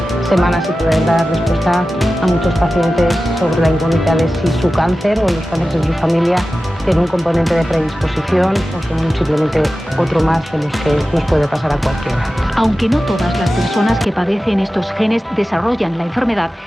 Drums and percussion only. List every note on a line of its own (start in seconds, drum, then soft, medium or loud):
0.09 closed hi-hat medium
0.26 closed hi-hat medium
0.37 kick loud
0.37 closed hi-hat medium
0.53 closed hi-hat medium
0.64 closed hi-hat medium
0.80 closed hi-hat medium
0.92 kick loud
0.92 snare loud
0.92 clap loud
0.92 closed hi-hat loud
1.07 closed hi-hat medium
1.19 closed hi-hat medium
1.34 closed hi-hat medium
1.47 kick loud
1.47 closed hi-hat loud
1.62 closed hi-hat medium
1.73 closed hi-hat medium
1.89 closed hi-hat medium
2.01 kick loud
2.01 snare loud
2.01 clap medium
2.01 closed hi-hat medium
2.17 closed hi-hat soft
2.28 closed hi-hat medium
2.44 closed hi-hat soft
2.56 kick loud
2.56 closed hi-hat medium
2.71 closed hi-hat medium
2.83 closed hi-hat medium
2.98 closed hi-hat medium
3.10 kick loud
3.10 snare loud
3.10 clap loud
3.10 closed hi-hat loud
3.26 closed hi-hat medium
3.37 closed hi-hat medium
3.53 closed hi-hat medium
3.65 kick loud
3.65 closed hi-hat medium
3.65 high tom medium
3.80 closed hi-hat medium
3.92 closed hi-hat medium
3.92 mid tom medium
4.07 closed hi-hat medium
4.19 kick loud
4.19 closed hi-hat loud
4.19 mid tom medium
4.35 closed hi-hat soft
4.35 mid tom medium
4.46 floor tom loud
4.46 open hi-hat medium
4.62 closed hi-hat medium
4.62 floor tom loud
4.74 kick medium
4.74 closed hi-hat medium
4.89 closed hi-hat soft
5.01 closed hi-hat medium
5.16 closed hi-hat medium
5.28 kick loud
5.28 snare loud
5.28 clap loud
5.28 closed hi-hat loud
5.44 closed hi-hat medium
5.55 closed hi-hat medium
5.71 closed hi-hat medium
5.83 kick loud
5.83 closed hi-hat medium
5.98 closed hi-hat soft
6.10 closed hi-hat medium
6.25 closed hi-hat soft
6.37 kick loud
6.37 snare medium
6.37 clap medium
6.37 closed hi-hat medium
6.53 closed hi-hat soft
6.64 closed hi-hat medium
6.80 closed hi-hat soft
6.92 kick loud
6.92 closed hi-hat medium
7.07 closed hi-hat medium
7.19 closed hi-hat medium
7.34 closed hi-hat medium
7.46 kick loud
7.46 snare loud
7.46 clap loud
7.46 closed hi-hat loud
7.62 closed hi-hat soft
7.73 closed hi-hat medium
7.89 closed hi-hat soft
8.01 kick loud
8.01 closed hi-hat medium
8.16 closed hi-hat soft
8.28 closed hi-hat medium
8.43 closed hi-hat medium
8.56 kick loud
8.56 snare loud
8.56 clap medium
8.56 closed hi-hat medium
8.72 closed hi-hat soft
8.83 closed hi-hat medium
8.98 closed hi-hat soft
9.10 kick loud
9.10 closed hi-hat medium
9.25 closed hi-hat soft
9.37 closed hi-hat medium
9.53 closed hi-hat medium
9.65 kick loud
9.65 snare loud
9.65 clap loud
9.65 closed hi-hat loud
9.80 closed hi-hat medium
9.92 closed hi-hat medium
10.07 closed hi-hat medium
10.19 kick loud
10.19 closed hi-hat medium
10.34 closed hi-hat soft
10.46 closed hi-hat medium
10.62 closed hi-hat soft
10.74 kick loud
10.74 snare loud
10.74 clap medium
10.74 closed hi-hat medium
10.90 closed hi-hat soft
11.01 closed hi-hat medium
11.17 closed hi-hat medium
11.28 kick loud
11.28 closed hi-hat medium
11.43 closed hi-hat soft
11.55 closed hi-hat medium
11.70 closed hi-hat medium
11.83 kick loud
11.83 snare loud
11.83 clap loud
11.83 closed hi-hat loud
11.98 closed hi-hat medium
12.10 closed hi-hat medium
12.25 closed hi-hat medium
12.37 kick loud
12.37 closed hi-hat medium
12.52 closed hi-hat soft
12.64 closed hi-hat medium
12.80 closed hi-hat soft
12.92 kick loud
12.92 snare soft
12.92 closed hi-hat medium
13.08 snare medium
13.08 closed hi-hat soft
13.19 snare medium
13.19 closed hi-hat medium
13.34 snare medium
13.34 closed hi-hat soft
13.46 kick loud
13.46 closed hi-hat medium
13.46 crash loud
13.61 closed hi-hat medium
13.74 closed hi-hat medium
13.89 closed hi-hat medium
14.01 kick loud
14.01 snare loud
14.01 closed hi-hat loud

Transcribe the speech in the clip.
semanas y poder dar respuesta a muchos pacientes sobre la incógnita de si su cáncer o los cánceres de su familia tienen un componente de predisposición o son simplemente otro más de los que nos puede pasar a cualquiera. Aunque no todas las personas que padecen estos genes desarrollan la enfermedad,